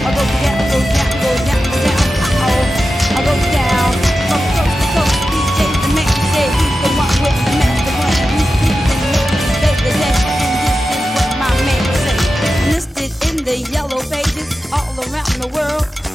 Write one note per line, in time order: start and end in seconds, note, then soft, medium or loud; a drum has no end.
0.00 0.11 C3 medium
0.00 0.11 G3 medium
0.00 0.13 E5 medium
0.00 0.13 G5 medium
0.13 0.23 C2 medium
0.13 0.27 C3 medium
0.13 0.27 G3 medium
0.13 0.28 E5 medium
0.13 0.29 G5 medium
0.13 kick medium
0.13 crash medium
0.28 0.49 C2 loud
0.28 0.43 C3 medium
0.28 0.43 G3 medium
0.28 0.43 C4 loud
0.28 0.44 E5 medium
0.28 0.46 G5 loud
0.28 kick loud
0.28 crash medium
0.44 0.58 C3 medium
0.44 0.58 G3 medium
0.44 1.36 E5 loud
0.44 kick medium
0.44 crash medium
0.59 0.81 C2 loud
0.59 0.74 C3 medium
0.59 0.74 G3 medium
0.59 snare loud
0.59 crash medium
0.75 0.89 C3 medium
0.75 0.89 G3 medium
0.75 crash medium
0.90 1.01 F1 loud
0.90 1.06 F2 loud
0.90 1.06 C3 medium
0.90 1.06 F3 loud
0.90 kick loud
0.90 crash medium
1.06 1.17 F1 medium
1.06 1.21 F2 medium
1.06 1.22 C3 medium
1.06 1.22 F3 medium
1.06 kick medium
1.06 crash medium
1.22 1.33 A#1 medium
1.22 1.36 A#2 medium
1.22 1.36 F3 medium
1.22 1.37 A#3 loud
1.22 snare medium
1.37 1.49 A#1 medium
1.37 1.52 A#2 medium
1.37 1.52 F3 medium
1.37 floor tom medium
1.53 1.65 F1 medium
1.53 1.69 F2 loud
1.53 1.68 C3 loud
1.53 1.68 F3 loud
1.53 1.97 C5 medium
1.53 kick loud
1.53 crash medium
1.69 1.84 F2 medium
1.69 1.81 F2 medium
1.69 1.84 C3 medium
1.69 1.85 F3 loud
1.85 1.97 F1 medium
1.85 2.00 F2 loud
1.85 1.99 C3 medium
1.85 1.99 F3 loud
1.85 snare loud
1.85 crash medium
2.00 2.12 F1 medium
2.00 2.15 F2 loud
2.00 2.16 C3 loud
2.00 2.16 F3 loud
2.00 2.44 D5 loud
2.00 kick medium
2.16 2.28 F1 loud
2.16 2.31 F2 loud
2.16 2.31 C3 medium
2.16 2.31 F3 loud
2.16 kick loud
2.16 crash medium
2.32 2.44 A1 medium
2.32 2.46 F2 medium
2.32 2.46 C3 medium
2.32 2.47 F3 loud
2.32 kick medium
2.47 2.71 F1 medium
2.47 2.63 F2 loud
2.47 2.62 C3 loud
2.47 2.62 F3 loud
2.47 2.78 E5 loud
2.47 snare loud
2.47 crash medium
2.63 2.78 F2 medium
2.63 2.78 C3 medium
2.63 2.78 F3 medium
2.63 kick loud
2.79 2.91 F1 loud
2.79 2.93 F2 loud
2.79 2.93 C3 loud
2.79 2.93 F3 loud
2.79 3.25 F5 loud
2.79 kick loud
2.79 crash medium
2.94 3.08 F2 medium
2.94 3.07 F2 medium
2.94 3.09 C3 loud
2.94 3.09 F3 loud
3.09 3.22 F1 loud
3.09 3.25 F2 medium
3.09 3.25 C3 medium
3.09 3.24 F3 medium
3.09 snare loud
3.09 crash medium
3.25 3.37 F1 medium
3.25 3.40 F2 loud
3.25 3.41 C3 loud
3.25 3.41 F3 loud
3.25 3.84 F5 loud
3.25 kick loud
3.41 3.53 F1 loud
3.41 3.57 F2 medium
3.41 3.56 C3 medium
3.41 3.56 F3 medium
3.41 kick loud
3.41 crash medium
3.57 3.69 A1 loud
3.57 3.71 F2 medium
3.57 3.71 C3 medium
3.57 3.72 F3 medium
3.57 kick medium
3.72 3.96 F1 medium
3.72 3.87 F2 loud
3.72 3.87 C3 loud
3.72 3.86 F3 loud
3.72 snare loud
3.72 crash medium
3.87 4.02 F2 medium
3.87 4.02 C3 medium
3.87 4.02 F3 loud
3.87 kick medium
4.03 4.15 F#1 loud
4.03 4.19 F#2 loud
4.03 4.18 C#3 loud
4.03 4.19 F#3 loud
4.03 4.25 E5 loud
4.03 kick loud
4.03 crash medium
4.19 4.31 F#2 medium
4.19 4.34 F#2 medium
4.19 4.34 C#3 medium
4.19 4.35 F#3 loud
4.28 4.49 F#5 loud
4.34 4.47 F#1 loud
4.34 4.50 F#2 medium
4.34 4.49 C#3 medium
4.34 4.50 F#3 medium
4.34 snare loud
4.34 crash medium
4.50 4.62 F#1 medium
4.50 4.64 F#2 loud
4.50 4.65 C#3 loud
4.50 4.65 F#3 loud
4.50 4.57 G#5 loud
4.50 kick medium
4.65 4.77 F#1 loud
4.65 4.82 F#2 medium
4.65 4.81 C#3 medium
4.65 4.81 F#3 loud
4.65 4.88 A5 loud
4.65 kick loud
4.65 crash medium
4.81 4.93 A1 medium
4.81 4.96 F#2 medium
4.81 4.96 C#3 medium
4.81 4.97 F#3 medium
4.81 kick medium
4.90 5.12 A5 loud
4.96 5.21 F#1 loud
4.96 5.12 F#2 loud
4.96 5.12 C#3 loud
4.96 5.11 F#3 loud
4.96 snare loud
4.96 crash medium
5.12 5.27 F#2 medium
5.12 5.27 C#3 medium
5.12 5.28 F#3 loud
5.12 5.28 B5 loud
5.12 kick medium
5.27 5.40 F#1 loud
5.27 5.43 F#2 loud
5.27 5.43 C#3 loud
5.27 5.42 F#3 loud
5.27 5.87 C#6 loud
5.27 kick loud
5.27 crash medium
5.43 5.55 F#2 medium
5.43 5.58 F#2 medium
5.43 5.58 C#3 medium
5.43 5.59 F#3 loud
5.59 5.71 F#1 loud
5.59 5.74 F#2 medium
5.59 5.73 C#3 medium
5.59 5.73 F#3 loud
5.59 snare loud
5.59 crash medium
5.75 5.87 F#1 medium
5.75 5.90 F#2 loud
5.75 5.90 C#3 loud
5.75 5.91 F#3 loud
5.75 kick medium
5.90 6.02 F#1 loud
5.90 6.06 F#2 loud
5.90 6.06 C#3 medium
5.90 6.05 F#3 loud
5.90 kick loud
5.90 crash medium
6.06 6.18 A1 loud
6.06 6.21 F#2 medium
6.06 6.21 C#3 medium
6.06 6.22 F#3 loud
6.06 6.37 A5 loud
6.06 kick medium
6.22 6.45 F#1 medium
6.22 6.37 F#2 loud
6.22 6.37 C#3 loud
6.22 6.36 F#3 loud
6.22 snare medium
6.37 6.52 F#2 medium
6.37 6.52 C#3 medium
6.37 6.52 F#3 medium
6.37 6.54 A5 loud
6.37 snare medium
6.53 6.65 E1 loud
6.53 6.69 E2 loud
6.53 6.68 B2 medium
6.53 6.68 E3 loud
6.53 6.83 B5 loud
6.53 kick loud
6.53 crash medium
6.69 6.84 E2 medium
6.69 6.81 E2 medium
6.69 6.84 B2 medium
6.69 6.85 E3 loud
6.84 6.96 E1 loud
6.84 6.99 E2 medium
6.84 6.99 B2 loud
6.84 6.98 E3 loud
6.84 6.99 B5 loud
6.84 snare loud
6.84 crash medium
7.00 7.11 E1 medium
7.00 7.13 E2 loud
7.00 7.14 B2 loud
7.00 7.14 E3 loud
7.00 7.30 G#5 loud
7.00 kick medium
7.15 7.27 E1 loud
7.15 7.30 E2 medium
7.15 7.30 B2 medium
7.15 7.30 E3 loud
7.15 kick loud
7.15 crash medium
7.30 7.42 G#1 loud
7.30 7.45 E2 medium
7.30 7.45 B2 medium
7.30 7.46 E3 medium
7.30 7.47 G#5 medium
7.30 kick medium
7.46 7.70 E1 medium
7.46 7.61 E2 loud
7.46 7.61 B2 loud
7.46 7.61 E3 loud
7.46 7.63 F#5 loud
7.46 snare loud
7.46 crash medium
7.62 7.76 E2 medium
7.62 7.77 B2 medium
7.62 7.77 E3 loud
7.62 7.78 E5 loud
7.62 kick loud
7.77 7.89 E1 loud
7.77 7.92 E2 medium
7.77 7.91 B2 loud
7.77 7.91 E3 loud
7.77 7.93 G#5 loud
7.77 kick loud
7.77 crash medium
7.92 8.06 E2 medium
7.92 8.05 E2 medium
7.92 8.07 B2 medium
7.92 8.07 E3 loud
7.92 8.11 F#5 loud
8.07 8.20 E1 loud
8.07 8.23 E2 medium
8.07 8.22 B2 medium
8.07 8.22 E3 loud
8.07 8.25 E5 medium
8.07 snare loud
8.07 crash medium
8.23 8.35 E1 loud
8.23 8.39 E2 loud
8.23 8.39 B2 loud
8.23 8.39 E3 loud
8.23 8.82 G#5 loud
8.23 kick medium
8.39 8.51 E1 loud
8.39 8.55 E2 medium
8.39 8.55 B2 medium
8.39 8.54 E3 medium
8.39 kick loud
8.39 crash medium
8.54 8.66 G#1 medium
8.54 8.69 E2 medium
8.54 8.70 B2 medium
8.54 8.70 E3 loud
8.54 kick medium
8.69 8.86 E1 medium
8.69 8.85 E2 loud
8.69 8.85 B2 loud
8.69 8.85 E3 loud
8.69 snare loud
8.69 crash medium
8.86 8.97 F#1 medium
8.86 9.01 D3 loud
8.86 9.01 A3 loud
8.86 9.01 D4 loud
8.86 kick loud
8.86 crash loud
9.01 9.13 F#1 loud
9.01 9.16 D3 medium
9.01 9.17 A3 loud
9.01 9.18 D4 loud
9.01 9.25 C#5 medium
9.01 crash medium
9.16 9.28 F#2 medium
9.16 9.32 D3 medium
9.16 9.33 A3 medium
9.16 9.32 D4 loud
9.25 9.49 D5 medium
9.32 9.43 F#1 loud
9.32 9.47 D3 medium
9.32 9.48 A3 medium
9.32 9.49 D4 medium
9.32 snare loud
9.32 crash medium
9.47 9.59 F#1 loud
9.47 9.63 D3 loud
9.47 9.63 A3 loud
9.47 9.62 D4 loud
9.47 9.65 E5 loud
9.47 kick loud
9.63 9.75 F#1 loud
9.63 9.78 D3 medium
9.63 9.79 A3 medium
9.63 9.79 D4 medium
9.63 9.95 D5 medium
9.63 kick loud
9.63 crash medium
9.79 9.90 A1 loud
9.79 9.94 D3 medium
9.79 9.94 A3 loud
9.79 9.93 D4 loud
9.79 kick medium
9.94 10.18 F#1 medium
9.94 10.08 D3 medium
9.94 10.09 A3 loud
9.94 10.09 D4 loud
9.94 10.25 F#5 medium
9.94 snare loud
9.94 crash medium
10.10 10.25 D3 medium
10.10 10.25 A3 medium
10.10 10.24 D4 loud
10.10 kick medium
10.25 10.40 D3 medium
10.25 10.40 A3 loud
10.25 10.40 D4 loud
10.25 11.31 F#5 medium
10.41 10.56 D3 loud
10.41 10.56 A3 medium
10.41 10.55 D4 loud
10.57 10.72 D3 medium
10.57 10.72 A3 medium
10.57 10.73 D4 loud
10.73 10.88 D3 loud
10.73 10.87 A3 loud
10.73 10.87 D4 loud
10.88 11.01 D3 medium
10.88 11.02 A3 medium
10.88 11.02 D4 loud
11.02 11.18 D3 medium
11.02 11.18 A3 medium
11.02 11.17 D4 loud
11.19 11.32 D3 medium
11.19 11.32 A3 loud
11.19 11.33 D4 loud
11.33 11.48 D3 medium
11.33 11.48 A3 loud
11.33 11.48 D4 loud
11.49 11.61 F1 loud
11.49 11.65 F2 medium
11.49 11.64 C3 loud
11.49 11.64 F3 loud
11.49 11.94 C5 medium
11.49 kick loud
11.49 crash loud
11.49 crash medium
11.64 11.80 F2 medium
11.64 11.77 F2 medium
11.64 11.80 C3 medium
11.64 11.81 F3 loud
11.80 11.92 F1 loud
11.80 11.97 F2 medium
11.80 11.95 C3 loud
11.80 11.96 F3 loud
11.80 snare loud
11.80 crash medium
11.96 12.07 F1 loud
11.96 12.11 F2 loud
11.96 12.11 C3 loud
11.96 12.11 F3 loud
11.96 12.43 D5 medium
11.96 kick medium
12.10 12.23 F1 loud
12.10 12.27 F2 medium
12.10 12.27 C3 loud
12.10 12.26 F3 medium
12.10 kick loud
12.10 crash medium
12.27 12.38 A1 loud
12.27 12.41 F2 medium
12.27 12.41 C3 medium
12.27 12.41 F3 medium
12.27 kick medium
12.42 12.66 F1 medium
12.42 12.58 F2 loud
12.42 12.58 C3 loud
12.42 12.57 F3 loud
12.42 12.73 E5 medium
12.42 snare loud
12.42 crash medium
12.58 12.73 F2 medium
12.58 12.73 C3 medium
12.58 12.73 F3 loud
12.58 kick medium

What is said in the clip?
I go down, go down, go down, go down. Uh oh, I go down from coast to coast. DJ's the man. Said he's the one with the master plan. He's pleasing ladies day to day, and this is what my man would say. I'm listed in the yellow pages all around the world.